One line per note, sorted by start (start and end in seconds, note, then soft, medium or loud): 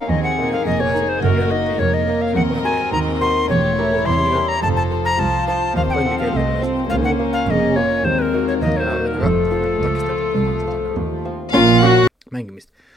0.00 0.11 F5 medium
0.09 0.62 D#2 medium
0.09 0.62 D#2 soft
0.09 0.65 C4 soft
0.09 1.20 G#4 soft
0.09 1.20 A#4 soft
0.09 0.23 D#5 medium
0.23 0.51 F#5 medium
0.38 0.63 A#3 soft
0.38 0.91 D#4 soft
0.38 0.91 A#4 soft
0.52 0.65 F5 medium
0.66 1.19 F1 medium
0.66 1.18 F2 medium
0.66 1.19 F2 soft
0.66 1.21 A#3 soft
0.66 0.82 D#5 medium
0.80 1.10 C#5 medium
0.94 1.20 A#3 soft
0.94 1.20 D#4 soft
0.94 1.20 A#4 soft
1.09 1.22 C5 medium
1.22 1.75 F#1 medium
1.22 1.75 F#2 soft
1.22 1.75 F#2 medium
1.22 1.77 A#3 soft
1.22 1.79 F#4 soft
1.22 1.52 A#4 medium
1.22 1.79 D#5 medium
1.51 1.76 A#3 soft
1.51 2.04 D#4 soft
1.51 2.04 A#4 soft
1.51 1.81 D#5 medium
1.78 2.32 F1 medium
1.78 2.32 F2 medium
1.78 2.32 F2 soft
1.78 2.34 A#3 soft
1.78 3.49 A#4 medium
1.78 2.36 C#5 soft
1.78 1.95 C#5 medium
1.94 2.23 D#5 medium
2.08 2.33 A#3 soft
2.08 2.33 D#4 soft
2.08 2.34 A#4 soft
2.22 2.35 F5 medium
2.35 2.88 D#2 medium
2.35 2.88 D#2 soft
2.35 3.49 C4 medium
2.35 2.91 D#5 soft
2.35 2.42 F#5 medium
2.64 3.17 C4 soft
2.64 3.17 F#4 soft
2.64 3.17 A#4 soft
2.64 2.92 G#5 medium
2.92 3.45 D#2 medium
2.92 3.45 D#3 medium
2.92 3.45 D#3 soft
2.92 3.48 D#5 medium
2.92 2.99 A#5 medium
3.21 3.46 C4 soft
3.21 3.47 F#4 soft
3.21 3.47 A#4 soft
3.21 3.49 C6 medium
3.49 4.02 E1 medium
3.49 4.02 E2 medium
3.49 4.02 E2 soft
3.49 4.06 A3 soft
3.49 3.77 G4 medium
3.49 4.62 C#5 medium
3.49 4.07 C#5 medium
3.78 4.30 C#4 soft
3.78 4.61 E4 medium
3.78 4.31 G4 soft
3.78 4.31 A#4 soft
4.06 4.59 E2 medium
4.06 4.59 E3 medium
4.06 4.59 E3 soft
4.06 4.62 G3 soft
4.06 4.50 C6 medium
4.34 4.60 C#4 soft
4.34 4.60 G4 soft
4.34 4.60 A#4 soft
4.48 4.62 A#5 medium
4.62 5.15 F1 medium
4.62 5.15 F2 medium
4.62 5.15 F2 soft
4.62 6.30 F3 medium
4.62 5.19 A4 soft
4.62 7.43 C5 medium
4.62 4.69 A5 medium
4.77 4.83 A5 medium
4.91 5.44 C4 soft
4.91 5.44 F4 soft
4.91 5.44 C5 soft
5.05 5.21 A#5 medium
5.19 5.72 C2 medium
5.19 5.76 F4 soft
5.19 5.47 A5 medium
5.48 5.73 C4 soft
5.48 5.73 F4 soft
5.48 5.74 C5 soft
5.48 5.76 A5 medium
5.76 6.29 D#2 soft
5.76 6.29 D#2 medium
5.76 6.90 C4 medium
5.76 5.82 F5 medium
5.90 6.18 F#5 medium
5.90 5.95 G5 medium
6.05 6.58 C4 soft
6.05 6.58 F4 soft
6.05 6.58 A4 soft
6.19 6.33 F5 medium
6.33 6.86 C2 medium
6.33 6.62 A3 medium
6.33 6.62 D#5 medium
6.33 6.38 F5 medium
6.61 6.90 C4 medium
6.61 6.87 C4 soft
6.61 6.87 F4 soft
6.61 6.88 A4 soft
6.89 7.43 C#2 medium
6.89 7.46 A#3 medium
6.89 8.02 C#4 medium
6.89 6.96 F5 medium
7.04 7.11 F#5 medium
7.19 7.72 A#3 soft
7.19 7.72 F4 soft
7.19 7.72 A#4 soft
7.33 7.47 F5 medium
7.47 8.00 F1 medium
7.47 8.00 F2 medium
7.47 8.00 F2 soft
7.47 8.03 A#3 soft
7.47 8.03 A#4 medium
7.47 7.78 D#5 medium
7.47 7.51 F5 medium
7.76 8.02 A#3 soft
7.76 8.02 F4 soft
7.76 8.02 A#4 soft
7.76 8.06 C#5 medium
8.04 8.58 D#2 medium
8.04 8.58 D#2 soft
8.04 8.62 G#3 soft
8.04 8.62 C4 soft
8.04 9.18 A#4 medium
8.04 8.20 C5 medium
8.19 8.47 A#4 medium
8.19 8.23 B4 medium
8.33 8.87 A#3 soft
8.33 8.87 D#4 soft
8.33 8.87 F#4 soft
8.48 8.54 C#5 medium
8.61 9.16 D#2 medium
8.61 9.16 D#3 medium
8.61 9.16 D#3 soft
8.61 9.20 F#3 soft
8.61 9.20 A#3 soft
8.61 8.78 D#5 medium
8.77 9.08 C5 medium
8.77 8.81 C#5 medium
8.91 9.17 A#3 soft
8.91 9.18 D#4 soft
8.91 9.18 F#4 soft
9.06 9.20 A#4 medium
9.20 9.75 F1 medium
9.20 9.75 F2 medium
9.20 9.75 F2 soft
9.20 11.30 F3 medium
9.20 11.29 A3 medium
9.20 11.33 F4 medium
9.20 10.96 A4 medium
9.20 9.25 A#4 medium
9.51 9.76 C4 soft
9.51 10.05 F4 soft
9.79 10.33 C#2 medium
10.09 10.35 C4 soft
10.09 10.35 F4 soft
10.37 10.91 C2 medium
10.37 10.92 C2 medium
10.67 10.93 C4 soft
10.67 11.21 F4 soft
10.95 11.49 D#2 medium
10.95 11.50 D#2 soft
11.25 11.51 C4 soft
11.25 11.51 F4 soft
11.53 12.04 A#1 medium
11.53 12.04 A#2 medium
11.53 12.01 A#2 medium
11.53 11.62 C#4 medium
11.53 11.61 F4 medium
11.53 11.84 F4 medium
11.53 11.80 F5 loud
11.68 11.91 F4 medium
11.82 12.05 C#4 medium
11.82 11.90 C#4 medium
11.82 12.07 F#4 medium
11.82 11.87 G4 medium
11.82 12.07 F#5 medium
11.86 12.07 F#4 medium